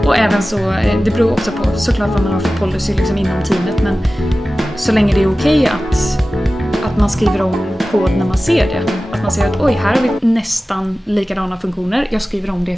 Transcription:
Already playing: analog synth pad F#3 A3 C#4 E4, analog polysynth A3 C#4 E4 G#4
0.03 kick, closed hi-hat
0.16 slap bass F#2
0.30 slap bass F#3, snare, clap, closed hi-hat
0.57 slap bass A2, closed hi-hat
0.70 slap bass E2
0.83 slap bass F#2, analog polysynth A3 C#4 E4 G#4, kick, closed hi-hat
1.10 slap bass F#2, analog polysynth A3 C#4 E4 G#4, closed hi-hat
1.37 snare, clap, closed hi-hat
1.50 analog polysynth A3 C#4 E4 G#4
1.64 slap bass E2, kick, closed hi-hat
1.91 kick, closed hi-hat
2.04 slap bass C#2, analog polysynth A3 C#4 E4 G#4
2.18 kick, closed hi-hat
2.31 slap bass F#2
2.44 slap bass E2, snare, clap, closed hi-hat
2.71 slap bass C#2, closed hi-hat
2.98 slap bass D2, analog synth pad D3 B3 F#4, analog polysynth B3 E4 F#4 A4, kick, closed hi-hat
3.24 slap bass D2, analog polysynth B3 E4 F#4 A4, closed hi-hat
3.52 snare, clap, closed hi-hat
3.65 analog polysynth B3 E4 F#4 A4
3.78 slap bass F#2, kick, closed hi-hat
4.05 kick, closed hi-hat
4.18 slap bass E2, analog polysynth B3 E4 F#4 A4
4.32 kick, closed hi-hat
4.45 slap bass D2
4.58 slap bass D3, snare, clap, closed hi-hat
4.85 slap bass F#2, closed hi-hat
4.99 slap bass C#2
5.11 slap bass D2, analog polysynth B3 E4 F#4 A4, kick, closed hi-hat
5.38 slap bass D2, analog polysynth B3 E4 F#4 A4, closed hi-hat
5.65 snare, clap, closed hi-hat
5.78 analog polysynth B3 E4 F#4 A4
5.92 slap bass C#2, kick, closed hi-hat
6.19 kick, closed hi-hat
6.31 slap bass B1, analog polysynth B3 E4 F#4 A4
6.46 kick, closed hi-hat
6.59 slap bass D2
6.73 snare, clap, closed hi-hat
6.86 slap bass E1
6.99 slap bass F#1, kick, open hi-hat
7.13 slap bass E1
7.25 slap bass F#2, analog synth pad F#3 A3 C#4, analog polysynth C#4 E4 G#4 A4, clean electric guitar F#4, kick, closed hi-hat
7.40 muted clean electric guitar stroke
7.52 slap bass F#2, analog polysynth C#4 E4 G#4 A4, clean electric guitar E4, closed hi-hat
7.80 snare, clap, closed hi-hat
7.93 analog polysynth C#4 E4 G#4 B4, clean electric guitar C#4
8.07 slap bass B2, muted clean electric guitar stroke, kick, closed hi-hat
8.20 clean electric guitar A3
8.34 kick, closed hi-hat
8.46 slap bass A2, analog polysynth C#4 E4 G#4 A4
8.60 clean electric guitar F#3, kick, closed hi-hat
8.73 slap bass F#2
8.87 slap bass F#3, clean electric guitar A3, snare, clap, closed hi-hat
9.14 slap bass A2, muted clean electric guitar stroke, closed hi-hat
9.27 slap bass E2, clean electric guitar C#4
9.40 slap bass F#2, analog polysynth C#4 E4 G#4 A4, clean electric guitar F#4, kick, closed hi-hat
9.54 muted clean electric guitar stroke
9.67 slap bass F#2, clean electric guitar B3, analog polysynth C#4 E4 G#4 A4, closed hi-hat
9.95 snare, clap, closed hi-hat
10.07 analog polysynth C#4 E4 G#4 A4, clean electric guitar C#4

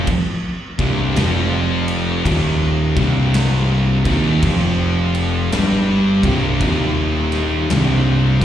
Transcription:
0.07 kick, crash
0.79 grand piano C1, distorted electric guitar C2 C3, kick, crash
1.16 grand piano F1, distorted electric guitar F2 F3, snare, crash
1.88 crash
2.25 grand piano D#1, distorted electric guitar D#2 D#3, kick, crash
2.96 grand piano C1, distorted electric guitar C2 C3, kick, crash
3.34 snare, crash
4.05 grand piano D#1, distorted electric guitar D#2 D#3, kick, crash
4.42 grand piano F1, distorted electric guitar F2 F3, kick, crash
5.15 crash
5.52 grand piano G1, distorted electric guitar G2 G3, snare, crash
6.23 grand piano C1, distorted electric guitar C2 C3, kick, crash
6.61 grand piano D#1, distorted electric guitar D#2 D#3, kick, crash
7.32 snare, crash
7.70 grand piano C1, distorted electric guitar C2 C3, snare, crash
8.41 distorted electric guitar F2

